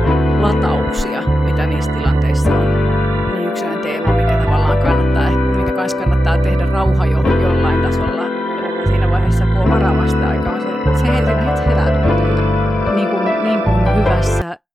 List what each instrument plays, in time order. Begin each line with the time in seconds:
Already playing: tonewheel organ C4, grand piano A4 C5
0.04 fingered electric bass D2, tonewheel organ D3 A3 F#4 B4, grand piano A3 C4 E4
0.09 grand piano F#4 B4
0.87 muted fingered electric bass stroke
1.27 fingered electric bass D2
2.06 fingered electric bass D2
2.44 fingered electric bass G1, tonewheel organ G3 D4 F4 A4 B4, grand piano A3 D4 G4
2.49 grand piano F4 B4
3.27 muted fingered electric bass stroke
4.07 fingered electric bass A1, grand piano G4 B4 F5
4.27 grand piano E5
4.47 fingered electric bass G1, grand piano A5
4.68 grand piano B4 D5
4.84 fingered electric bass C2, tonewheel organ C3 B4, grand piano C4 D4 E4
4.89 grand piano G4 B4
5.67 muted fingered electric bass stroke
6.06 fingered electric bass C2
6.86 fingered electric bass C2
7.24 fingered electric bass F1, tonewheel organ F3 C4 G4 A4 B4, grand piano A3 C4 E4
7.29 grand piano G4 B4
8.06 muted fingered electric bass stroke
8.86 fingered electric bass G1
9.27 fingered electric bass A1
9.64 fingered electric bass D2, tonewheel organ D3 A3 F#4 B4 E5, grand piano A3 C4 E4
9.69 grand piano F#4 B4
10.46 muted fingered electric bass stroke
10.86 fingered electric bass D2, grand piano A4 C5
11.07 grand piano B4 D5
11.27 grand piano C5 E5
11.46 grand piano D5 F#5
11.66 fingered electric bass D2, grand piano B4 D5
11.86 grand piano C5 E5
12.03 fingered electric bass G1, tonewheel organ F3 G3 D4 A4 D5, grand piano A3 D4 E4
12.08 grand piano F4 B4
12.86 grand piano D5, muted fingered electric bass stroke
13.26 grand piano E5
13.46 grand piano E5
13.66 fingered electric bass A1, grand piano A5
13.86 grand piano B4 D5 G5
14.06 fingered electric bass G1, grand piano G4 B4 C5 E5
14.26 grand piano F4 A4